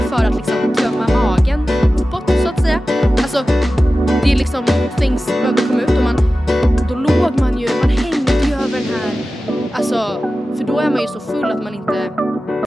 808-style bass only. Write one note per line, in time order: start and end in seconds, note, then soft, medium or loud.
1.08 1.35 A1 medium
1.38 1.79 B1 loud
1.83 2.10 B1 medium
2.28 2.42 C2 medium
3.48 3.75 C2 medium
3.78 4.19 D2 loud
4.23 4.50 D2 loud
4.68 4.82 E2 loud
5.88 6.15 C2 loud
6.18 6.59 D2 loud
6.63 6.90 D2 loud
7.08 7.22 E2 medium
8.28 8.55 A1 loud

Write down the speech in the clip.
för att liksom tömma magen uppåt så att säga. Ja. Alltså det är liksom, things behövde komma ut och man, då låg man ju, man hängde ju över den här, alltså för då är man ju så full att man inte,